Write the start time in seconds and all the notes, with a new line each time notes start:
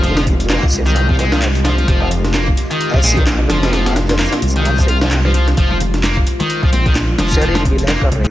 Already playing: F1 G#3 F4 G4
0.03 F3, closed hi-hat
0.17 F3, snare, closed hi-hat
0.27 kick, closed hi-hat
0.40 closed hi-hat
0.50 A#3, snare, clap, closed hi-hat
0.63 kick
0.73 C2, closed hi-hat
0.86 D#3, closed hi-hat
0.96 closed hi-hat
1.09 F3, kick
1.19 G#3, closed hi-hat
1.32 D#3, snare, closed hi-hat
1.42 clap, closed hi-hat
1.55 closed hi-hat
1.65 F3, snare, closed hi-hat
1.78 closed hi-hat
1.88 F1 F3, kick, closed hi-hat
2.01 F3
2.11 closed hi-hat
2.25 snare, closed hi-hat
2.34 A#3, snare, clap, closed hi-hat
2.48 kick
2.57 closed hi-hat
2.71 D#3, closed hi-hat
2.81 closed hi-hat
2.94 F3, kick
3.03 A#1 G#3, closed hi-hat
3.17 D#3, kick, closed hi-hat
3.27 snare, clap, closed hi-hat
3.49 F1 F3, snare, closed hi-hat
3.63 snare, closed hi-hat
3.73 F3, snare, closed hi-hat
3.86 F3, snare, closed hi-hat
3.96 snare, closed hi-hat
4.09 snare, closed hi-hat
4.19 A#3, snare, clap, closed hi-hat
4.32 snare, closed hi-hat
4.42 C2, closed hi-hat
4.56 D#3, closed hi-hat
4.65 closed hi-hat
4.78 F3, kick, closed hi-hat
4.88 C2 F4, closed hi-hat
5.01 F3, snare, closed hi-hat
5.11 snare, clap, closed hi-hat
5.25 F3
5.34 F3, closed hi-hat
5.48 snare, closed hi-hat
5.57 F1 F3 C5, kick, closed hi-hat
5.71 F3, high conga
5.80 closed hi-hat, low conga
5.94 snare, closed hi-hat
6.03 A#3, snare, clap, closed hi-hat, high conga
6.17 kick
6.27 closed hi-hat
6.40 D#3, closed hi-hat, high conga, low conga
6.50 closed hi-hat
6.63 F3, kick
6.72 A#1 C4, closed hi-hat, high conga
6.86 D#3, kick, closed hi-hat
6.96 snare, clap, closed hi-hat
7.18 F1 F3, snare, closed hi-hat, high conga, low conga
7.32 kick, closed hi-hat
7.42 F3, closed hi-hat
7.55 F3, snare, closed hi-hat, high conga
7.65 kick, closed hi-hat, low conga
7.78 closed hi-hat
7.88 A#3, snare, clap, closed hi-hat, high conga
8.01 kick
8.11 C2, closed hi-hat